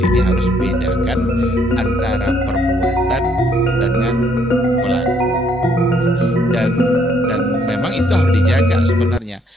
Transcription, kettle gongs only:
0, 0, Header, 1, 2, 480
1, 0, Start_track
1, 0, Tempo, 559701
1, 33, Time_signature, 4, 2, 24, 8
1, 4834, Tempo, 585366
1, 6274, Tempo, 610998
1, 7675, End_track
2, 0, Start_track
2, 0, Title_t, "Kettle gongs"
2, 0, Program_c, 0, 14
2, 0, Note_on_c, 0, 42, 62
2, 25, Note_on_c, 0, 66, 61
2, 67, Note_on_c, 0, 34, 101
2, 477, Note_off_c, 0, 42, 0
2, 505, Note_on_c, 0, 59, 41
2, 574, Note_off_c, 0, 59, 0
2, 1430, Note_off_c, 0, 66, 0
2, 1470, Note_on_c, 0, 59, 50
2, 1538, Note_off_c, 0, 59, 0
2, 1946, Note_on_c, 0, 61, 61
2, 2423, Note_on_c, 0, 59, 39
2, 2491, Note_off_c, 0, 59, 0
2, 2888, Note_off_c, 0, 34, 0
2, 2903, Note_on_c, 0, 47, 69
2, 3349, Note_off_c, 0, 61, 0
2, 3392, Note_on_c, 0, 59, 51
2, 3460, Note_off_c, 0, 59, 0
2, 3870, Note_on_c, 0, 71, 60
2, 4308, Note_off_c, 0, 47, 0
2, 4348, Note_on_c, 0, 59, 45
2, 4417, Note_off_c, 0, 59, 0
2, 4832, Note_on_c, 0, 47, 61
2, 5277, Note_off_c, 0, 71, 0
2, 5305, Note_on_c, 0, 59, 46
2, 5370, Note_off_c, 0, 59, 0
2, 5785, Note_on_c, 0, 71, 64
2, 6240, Note_off_c, 0, 47, 0
2, 6275, Note_on_c, 0, 59, 42
2, 6338, Note_off_c, 0, 59, 0
2, 6742, Note_on_c, 0, 42, 71
2, 7194, Note_off_c, 0, 71, 0
2, 7221, Note_on_c, 0, 59, 48
2, 7284, Note_off_c, 0, 59, 0
2, 7675, Note_off_c, 0, 42, 0
2, 7675, End_track
0, 0, End_of_file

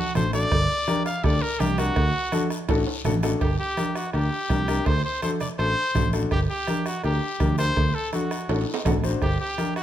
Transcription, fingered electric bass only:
0, 0, Header, 1, 2, 480
1, 0, Start_track
1, 0, Key_signature, -2, "minor"
1, 0, Tempo, 362757
1, 680, Time_signature, 4, 2, 24, 8
1, 12998, End_track
2, 0, Start_track
2, 0, Title_t, "Fingered electric bass"
2, 0, Program_c, 0, 33
2, 206, Note_on_c, 0, 33, 94
2, 587, Note_off_c, 0, 33, 0
2, 683, Note_on_c, 0, 31, 119
2, 874, Note_off_c, 0, 31, 0
2, 1641, Note_on_c, 0, 38, 102
2, 1832, Note_off_c, 0, 38, 0
2, 2121, Note_on_c, 0, 36, 105
2, 2503, Note_off_c, 0, 36, 0
2, 2600, Note_on_c, 0, 38, 107
2, 2790, Note_off_c, 0, 38, 0
2, 3558, Note_on_c, 0, 33, 102
2, 3748, Note_off_c, 0, 33, 0
2, 4033, Note_on_c, 0, 33, 100
2, 4417, Note_off_c, 0, 33, 0
2, 4516, Note_on_c, 0, 31, 99
2, 4708, Note_off_c, 0, 31, 0
2, 5477, Note_on_c, 0, 38, 87
2, 5668, Note_off_c, 0, 38, 0
2, 5955, Note_on_c, 0, 36, 99
2, 6339, Note_off_c, 0, 36, 0
2, 6436, Note_on_c, 0, 38, 107
2, 6628, Note_off_c, 0, 38, 0
2, 7397, Note_on_c, 0, 33, 88
2, 7588, Note_off_c, 0, 33, 0
2, 7877, Note_on_c, 0, 33, 96
2, 8261, Note_off_c, 0, 33, 0
2, 8356, Note_on_c, 0, 31, 110
2, 8548, Note_off_c, 0, 31, 0
2, 9320, Note_on_c, 0, 38, 92
2, 9511, Note_off_c, 0, 38, 0
2, 9797, Note_on_c, 0, 38, 100
2, 10182, Note_off_c, 0, 38, 0
2, 10280, Note_on_c, 0, 38, 103
2, 10472, Note_off_c, 0, 38, 0
2, 11236, Note_on_c, 0, 33, 93
2, 11430, Note_off_c, 0, 33, 0
2, 11719, Note_on_c, 0, 33, 99
2, 12104, Note_off_c, 0, 33, 0
2, 12199, Note_on_c, 0, 31, 106
2, 12392, Note_off_c, 0, 31, 0
2, 12998, End_track
0, 0, End_of_file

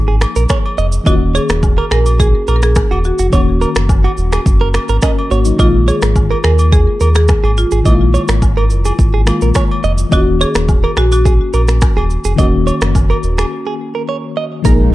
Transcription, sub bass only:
0, 0, Header, 1, 2, 480
1, 0, Start_track
1, 0, Key_signature, -6, "minor"
1, 0, Tempo, 566038
1, 902, Time_signature, 4, 2, 24, 8
1, 12673, End_track
2, 0, Start_track
2, 0, Title_t, "Sub bass"
2, 0, Program_c, 0, 38
2, 0, Note_on_c, 0, 32, 97
2, 219, Note_off_c, 0, 32, 0
2, 306, Note_on_c, 0, 34, 92
2, 394, Note_off_c, 0, 34, 0
2, 661, Note_on_c, 0, 29, 98
2, 844, Note_off_c, 0, 29, 0
2, 901, Note_on_c, 0, 27, 112
2, 1179, Note_off_c, 0, 27, 0
2, 1267, Note_on_c, 0, 27, 87
2, 1537, Note_off_c, 0, 27, 0
2, 1622, Note_on_c, 0, 34, 90
2, 1988, Note_off_c, 0, 34, 0
2, 2104, Note_on_c, 0, 34, 92
2, 2381, Note_off_c, 0, 34, 0
2, 2467, Note_on_c, 0, 27, 84
2, 2650, Note_off_c, 0, 27, 0
2, 2707, Note_on_c, 0, 29, 90
2, 2794, Note_off_c, 0, 29, 0
2, 2821, Note_on_c, 0, 27, 109
2, 3099, Note_off_c, 0, 27, 0
2, 3188, Note_on_c, 0, 30, 91
2, 3458, Note_off_c, 0, 30, 0
2, 3542, Note_on_c, 0, 27, 93
2, 3725, Note_off_c, 0, 27, 0
2, 3782, Note_on_c, 0, 30, 94
2, 4060, Note_off_c, 0, 30, 0
2, 4147, Note_on_c, 0, 32, 88
2, 4234, Note_off_c, 0, 32, 0
2, 4503, Note_on_c, 0, 32, 87
2, 4685, Note_off_c, 0, 32, 0
2, 4741, Note_on_c, 0, 34, 104
2, 5019, Note_off_c, 0, 34, 0
2, 5108, Note_on_c, 0, 32, 85
2, 5378, Note_off_c, 0, 32, 0
2, 5462, Note_on_c, 0, 39, 88
2, 5827, Note_off_c, 0, 39, 0
2, 5941, Note_on_c, 0, 39, 91
2, 6219, Note_off_c, 0, 39, 0
2, 6306, Note_on_c, 0, 32, 87
2, 6489, Note_off_c, 0, 32, 0
2, 6547, Note_on_c, 0, 32, 94
2, 6635, Note_off_c, 0, 32, 0
2, 6661, Note_on_c, 0, 34, 107
2, 6939, Note_off_c, 0, 34, 0
2, 7026, Note_on_c, 0, 32, 89
2, 7382, Note_on_c, 0, 29, 93
2, 7394, Note_off_c, 0, 32, 0
2, 7564, Note_off_c, 0, 29, 0
2, 7621, Note_on_c, 0, 32, 95
2, 7899, Note_off_c, 0, 32, 0
2, 7988, Note_on_c, 0, 34, 94
2, 8075, Note_off_c, 0, 34, 0
2, 8342, Note_on_c, 0, 29, 97
2, 8525, Note_off_c, 0, 29, 0
2, 8582, Note_on_c, 0, 27, 113
2, 8859, Note_off_c, 0, 27, 0
2, 8947, Note_on_c, 0, 27, 84
2, 9217, Note_off_c, 0, 27, 0
2, 9302, Note_on_c, 0, 34, 88
2, 9668, Note_off_c, 0, 34, 0
2, 9783, Note_on_c, 0, 34, 96
2, 10060, Note_off_c, 0, 34, 0
2, 10147, Note_on_c, 0, 27, 80
2, 10330, Note_off_c, 0, 27, 0
2, 10386, Note_on_c, 0, 29, 87
2, 10474, Note_off_c, 0, 29, 0
2, 10502, Note_on_c, 0, 27, 104
2, 10779, Note_off_c, 0, 27, 0
2, 10866, Note_on_c, 0, 30, 89
2, 11137, Note_off_c, 0, 30, 0
2, 11221, Note_on_c, 0, 27, 90
2, 11404, Note_off_c, 0, 27, 0
2, 12421, Note_on_c, 0, 34, 111
2, 12673, Note_off_c, 0, 34, 0
2, 12673, End_track
0, 0, End_of_file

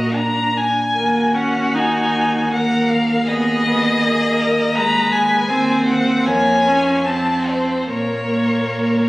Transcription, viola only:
0, 0, Header, 1, 2, 480
1, 0, Start_track
1, 0, Tempo, 817439
1, 564, Time_signature, 3, 2, 24, 8
1, 564, Tempo, 782269
1, 1524, Tempo, 749064
1, 3924, Tempo, 804290
1, 4404, Tempo, 860832
1, 5523, End_track
2, 0, Start_track
2, 0, Title_t, "Viola"
2, 0, Program_c, 0, 41
2, 0, Note_on_c, 0, 66, 42
2, 60, Note_off_c, 0, 66, 0
2, 81, Note_on_c, 0, 62, 35
2, 418, Note_off_c, 0, 62, 0
2, 564, Note_on_c, 0, 58, 40
2, 799, Note_on_c, 0, 61, 41
2, 808, Note_off_c, 0, 58, 0
2, 1049, Note_on_c, 0, 63, 38
2, 1058, Note_off_c, 0, 61, 0
2, 1524, Note_off_c, 0, 63, 0
2, 1529, Note_on_c, 0, 58, 42
2, 2010, Note_on_c, 0, 59, 45
2, 2019, Note_off_c, 0, 58, 0
2, 2248, Note_off_c, 0, 59, 0
2, 2254, Note_on_c, 0, 59, 42
2, 2494, Note_on_c, 0, 58, 47
2, 2504, Note_off_c, 0, 59, 0
2, 2968, Note_on_c, 0, 56, 52
2, 2978, Note_off_c, 0, 58, 0
2, 3433, Note_on_c, 0, 60, 55
2, 3443, Note_off_c, 0, 56, 0
2, 3925, Note_on_c, 0, 58, 64
2, 3934, Note_off_c, 0, 60, 0
2, 4164, Note_on_c, 0, 61, 61
2, 4173, Note_off_c, 0, 58, 0
2, 4401, Note_off_c, 0, 61, 0
2, 4405, Note_on_c, 0, 60, 50
2, 4871, Note_off_c, 0, 60, 0
2, 4880, Note_on_c, 0, 58, 42
2, 5523, Note_off_c, 0, 58, 0
2, 5523, End_track
0, 0, End_of_file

